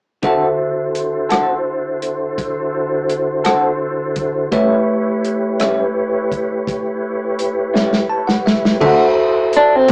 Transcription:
0.22 D3 C4 E4 F#4 A4 C5 E5, kick, closed hi-hat
0.95 closed hi-hat
1.29 D3 C4 F#4 A4, cross-stick, closed hi-hat
2.02 closed hi-hat
2.38 kick, closed hi-hat
3.10 closed hi-hat
3.44 D3 C4 F#4 A4, cross-stick, closed hi-hat
4.16 kick, closed hi-hat
4.52 A2 G3 A3 C#4 E4 G4 B4 C#5 E5, kick, closed hi-hat
5.25 closed hi-hat
5.60 A2 G3 C#4 E4, cross-stick, closed hi-hat
6.32 kick, closed hi-hat
6.67 kick, closed hi-hat
7.39 closed hi-hat
7.74 A2 G3 C#4 E4, snare
7.93 snare
8.10 A5
8.27 F#5, snare
8.46 E5, snare
8.65 snare
8.80 D3 A3 C4 E4 F#4 A4 C5 E5, kick, crash
9.53 D4, closed hi-hat
9.76 C4

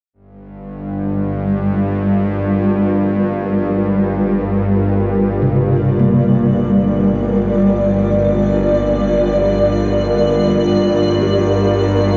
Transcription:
0.13 G1 G2 G3
1.26 F4
1.80 A#4
5.15 D5
5.42 C3
5.99 G3 A#3
10.05 A#4
11.21 G4

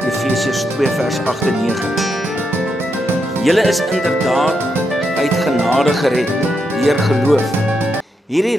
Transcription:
Already playing: A#2 G4 D5 D#5
0.01 A#3 D4 G4 D5, pandeiro
0.13 A#2 G4 D5 D#5, pandeiro
0.29 A#2 D#3 A#3 D4 G4 D5 D#5, pandeiro
0.43 A#3 D4 G4 D5 D#5, pandeiro
0.56 muted cavaquinho stroke, pandeiro
0.69 G4 C5 D5 D#5, pandeiro
0.86 A#2 D#3 D5, pandeiro
0.99 A#3 D4 G4 D5 D#5, pandeiro
1.12 D4 G4 C5 D5 D#5, pandeiro
1.25 D3 G4 A#4 D5 D#5, pandeiro
1.40 G2 F3 G3 A#3 D4 G4 A4 A#4 D5 F5, pandeiro
1.54 A#4 D5 F5, pandeiro
1.68 G4, muted cavaquinho stroke, pandeiro
1.80 D3 F3 A#3 D4 A#4 D5 F5, pandeiro
1.96 D3 G3 G4 A#4 D5 F5, pandeiro
2.10 A#4 D5 F5, pandeiro
2.24 F3 A#3 D4 A4, pandeiro
2.35 D3 A#4 D5 F5, pandeiro
2.51 C3 G3 A#3 E4 A#4 C5 E5, pandeiro
2.66 A#4 C5 E5, pandeiro
2.79 E5, muted cavaquinho stroke, pandeiro
2.92 G3 A#3 E4 A#4 C5 E5, pandeiro
3.08 G2 C3, pandeiro
3.22 A#4 C5 E5, pandeiro
3.35 G3 A#3 E4 A#4 C5 E5, pandeiro
3.48 E3 A#4 C5 E5, pandeiro
3.64 F3 C4 E4 F4 A4 C5 E5, pandeiro
3.79 A4 C5 D5 E5, pandeiro
3.91 E5, muted cavaquinho stroke, pandeiro
4.04 C3 C4 E4 A4 C5 E5, pandeiro
4.20 C3 F3 F4 A4 C5 E5, pandeiro
4.34 C4 E4 A4 C5 E5 F5, pandeiro
4.46 F5, pandeiro
4.60 C3 A4 C5 E5, pandeiro
4.75 C3 F3 C4 E4 F4 A4 C5 E5, pandeiro
4.89 A4 C5 D5 E5, pandeiro
5.02 E5, muted cavaquinho stroke, pandeiro
5.15 C4 E4 A4 C5 E5, pandeiro
5.31 C3 F3, pandeiro
5.46 C4 E4 A4 C5 E5 F5, pandeiro
5.57 F4 A4 C5 E5 F5, pandeiro
5.71 F3 B3 D4 G4 A4 C5 E5, pandeiro
5.86 E3 E4 G4 A4 B4 D5, pandeiro
6.01 G4 B4 D5, pandeiro
6.14 C#5, muted cavaquinho stroke, pandeiro
6.27 B2 B3 D4 G4 B4 D5, pandeiro
6.42 B2 E3 E4 G4 B4 D5, pandeiro
6.56 G4 B4 D5, pandeiro
6.70 B3 D4 G4 C#5, pandeiro
6.81 B2 G4 B4 D5, pandeiro
6.97 A2 G3 C#4 E4 A4 C#5 G5, pandeiro
7.12 A4 C#5 G5, pandeiro
7.25 A#4, muted cavaquinho stroke, pandeiro
7.38 G3 C#4 E4 A4 C#5 G5, pandeiro
7.54 A2 E3 C#5, pandeiro
7.68 A4 C#5 G5, pandeiro
7.80 G3 C#4 E4 A4 C#5 G5, pandeiro
7.93 C#3 A4 C#5 D5 G5, pandeiro

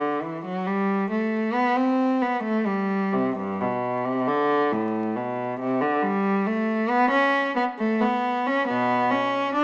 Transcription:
Already playing: D3
0.22 E3
0.45 F#3
0.67 G3
1.11 A3
1.54 B3
1.77 C4
2.22 B3
2.43 A3
2.66 G3
3.13 C3
3.37 G2
3.61 B2
4.05 C3
4.28 D3
4.72 A2
5.16 B2
5.60 C3
5.81 D3
6.03 G3
6.47 A3
6.90 B3
7.11 C#4
7.56 B3
7.78 A3
8.01 B3
8.47 C#4
8.68 B2 B3
9.11 C#4
9.55 D4

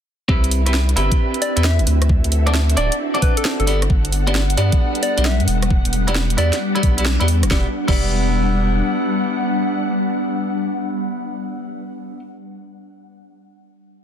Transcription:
0.28 C2 C4 D4 E4 G4 B4 E5, kick
0.44 closed hi-hat
0.51 open hi-hat
0.66 C4 E4 G4 B4 E5, cross-stick, closed hi-hat
0.74 snare
0.89 closed hi-hat
0.96 G1 C4 E4 G4 B4 E5, open hi-hat
1.12 kick, closed hi-hat
1.34 closed hi-hat
1.42 D5, open hi-hat
1.56 E2 C4 E4 G4 B4 E5, closed hi-hat
1.64 E5, snare
1.79 G1, closed hi-hat
1.87 D2 C4 D4 E4 F#4 A4, open hi-hat
2.02 cross-stick, closed hi-hat
2.09 kick
2.24 D2, closed hi-hat
2.32 open hi-hat
2.46 C4 D4 F#4 A4 D5, cross-stick, closed hi-hat
2.54 snare
2.70 F#5, closed hi-hat
2.77 D1 C4 D4 F#4 A4 D5, open hi-hat
2.92 closed hi-hat
3.14 C4 D4 F#4 A4 D5, closed hi-hat
3.22 B4, kick, open hi-hat
3.37 A4, closed hi-hat
3.45 snare
3.60 G1 A4, closed hi-hat
3.67 B3 D4 F#4 G4 A4 D5 F#5, open hi-hat
3.82 G3, cross-stick, closed hi-hat
3.90 G1, kick
4.05 closed hi-hat
4.12 open hi-hat
4.27 B3 D4 F#4 G4 D5, cross-stick, closed hi-hat
4.35 snare
4.50 closed hi-hat
4.57 G2 B3 D4 F#4 G4 D5, open hi-hat
4.72 kick, closed hi-hat
4.95 closed hi-hat
5.03 D5, open hi-hat
5.17 B1 B3 D4 F#4 G4 D5, closed hi-hat
5.25 E5, snare
5.40 G2, closed hi-hat
5.48 E1, open hi-hat
5.63 cross-stick, closed hi-hat
5.70 D4 G4, kick
5.85 E1, closed hi-hat
5.93 open hi-hat
6.07 B3 E4 F#4 G4 D5, cross-stick, closed hi-hat
6.15 snare
6.30 closed hi-hat
6.37 E2 B3 E4 F#4 G4 D5, open hi-hat
6.53 snare, closed hi-hat
6.75 B3 E4 F#4 G4 D5, closed hi-hat
6.83 B1, kick, open hi-hat
6.97 B3 E4 F#4 G4 D5, closed hi-hat
7.06 snare
7.20 E2 B3 E4 F#4 G4 D5, closed hi-hat
7.28 open hi-hat
7.43 E1, cross-stick, closed hi-hat
7.51 E1 G3 B3 D4 E4 F#4 G4 D5 F#5, kick, snare
7.60 G3
7.67 F#5
7.88 E1 B3 E4 F#4 G4 D5, kick, crash

